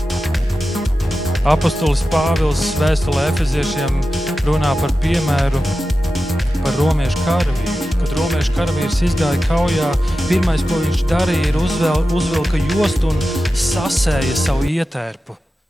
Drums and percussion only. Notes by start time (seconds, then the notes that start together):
0.10 closed hi-hat, open hi-hat
0.24 clap, closed hi-hat, shaker
0.35 kick, snare, clap, closed hi-hat, shaker
0.49 snare, closed hi-hat, mid tom, shaker
0.61 closed hi-hat, mid tom, open hi-hat
0.75 shaker
0.85 kick, closed hi-hat, shaker
1.00 snare, closed hi-hat, mid tom, shaker
1.11 closed hi-hat, open hi-hat
1.25 closed hi-hat, shaker
1.36 kick, snare, clap, closed hi-hat, shaker
1.50 snare, closed hi-hat, shaker
1.61 closed hi-hat, open hi-hat
1.76 closed hi-hat, shaker
1.86 kick, closed hi-hat, shaker
2.01 closed hi-hat, shaker
2.11 closed hi-hat, open hi-hat
2.26 closed hi-hat, shaker
2.36 kick, snare, clap, closed hi-hat, shaker
2.51 closed hi-hat, shaker
2.62 closed hi-hat, open hi-hat
2.76 shaker
2.87 kick, closed hi-hat, shaker
3.02 closed hi-hat, mid tom, shaker
3.12 closed hi-hat, open hi-hat
3.27 closed hi-hat, shaker
3.37 kick, snare, clap, closed hi-hat, shaker
3.52 snare, closed hi-hat, shaker
3.63 closed hi-hat, open hi-hat
3.77 snare, shaker
3.88 kick, closed hi-hat, shaker
4.02 closed hi-hat, shaker
4.13 closed hi-hat, open hi-hat
4.28 clap, shaker
4.38 kick, snare, clap, closed hi-hat, shaker
4.53 snare, closed hi-hat, mid tom, shaker
4.64 closed hi-hat, mid tom, open hi-hat
4.78 shaker
4.89 kick, closed hi-hat, high conga, shaker
5.03 snare, closed hi-hat, mid tom, shaker
5.14 closed hi-hat, open hi-hat
5.28 closed hi-hat, high conga, shaker
5.39 kick, snare, clap, closed hi-hat, shaker
5.54 snare, closed hi-hat, shaker
5.65 closed hi-hat, open hi-hat
5.79 closed hi-hat, high conga, shaker
5.90 kick, closed hi-hat, shaker
6.03 closed hi-hat, shaker
6.15 closed hi-hat, open hi-hat, high conga
6.29 closed hi-hat, shaker
6.40 kick, snare, clap, closed hi-hat, shaker
6.55 closed hi-hat, high conga, shaker
6.65 closed hi-hat, open hi-hat
6.80 shaker
6.90 kick, closed hi-hat, high conga, shaker
7.05 closed hi-hat, mid tom, shaker
7.16 closed hi-hat, open hi-hat
7.30 high conga, shaker
7.41 kick, snare, clap, closed hi-hat, shaker
7.55 snare, closed hi-hat, shaker
7.66 closed hi-hat, open hi-hat
7.81 snare, high conga, shaker
7.91 kick, closed hi-hat, shaker
8.06 closed hi-hat, shaker
8.17 closed hi-hat, open hi-hat, high conga
8.31 clap, closed hi-hat, shaker
8.42 kick, snare, clap, closed hi-hat, shaker
8.56 snare, closed hi-hat, mid tom, high conga, shaker
8.67 closed hi-hat, mid tom, open hi-hat
8.82 shaker
8.92 kick, closed hi-hat, high conga, shaker
9.07 snare, closed hi-hat, mid tom, shaker
9.17 closed hi-hat, open hi-hat
9.32 closed hi-hat, high conga, shaker
9.43 kick, snare, clap, closed hi-hat, shaker
9.57 snare, closed hi-hat, shaker
9.68 closed hi-hat, open hi-hat
9.82 closed hi-hat, high conga, shaker
9.93 kick, closed hi-hat, shaker
10.08 closed hi-hat, shaker
10.18 closed hi-hat, open hi-hat, high conga
10.33 closed hi-hat, shaker
10.43 kick, snare, clap, closed hi-hat, shaker
10.58 closed hi-hat, high conga, shaker
10.68 closed hi-hat, open hi-hat
10.83 shaker
10.94 kick, closed hi-hat, high conga, shaker
11.07 closed hi-hat, mid tom, shaker
11.19 closed hi-hat, open hi-hat
11.34 high conga, shaker
11.45 kick, snare, clap, closed hi-hat, shaker
11.58 snare, closed hi-hat, shaker
11.70 closed hi-hat, open hi-hat
11.84 snare, high conga, shaker
11.94 kick, closed hi-hat, shaker
12.09 closed hi-hat, shaker
12.20 open hi-hat, high conga
12.34 clap, closed hi-hat, shaker
12.45 kick, snare, clap, closed hi-hat, shaker
12.60 snare, closed hi-hat, mid tom, high conga, shaker
12.71 snare, clap, closed hi-hat, mid tom, open hi-hat
12.85 snare, clap, closed hi-hat, shaker
12.96 kick, closed hi-hat, high conga, shaker
13.10 snare, closed hi-hat, mid tom, shaker
13.21 closed hi-hat, open hi-hat
13.35 closed hi-hat, high conga, shaker
13.46 kick, snare, clap, closed hi-hat, shaker
13.60 snare, closed hi-hat, shaker
13.71 closed hi-hat, open hi-hat
13.85 closed hi-hat, high conga, shaker
13.97 kick, closed hi-hat, shaker
14.11 closed hi-hat, shaker
14.21 closed hi-hat, open hi-hat, high conga
14.36 closed hi-hat, shaker
14.47 kick, snare, clap, closed hi-hat, shaker
14.61 closed hi-hat, high conga, shaker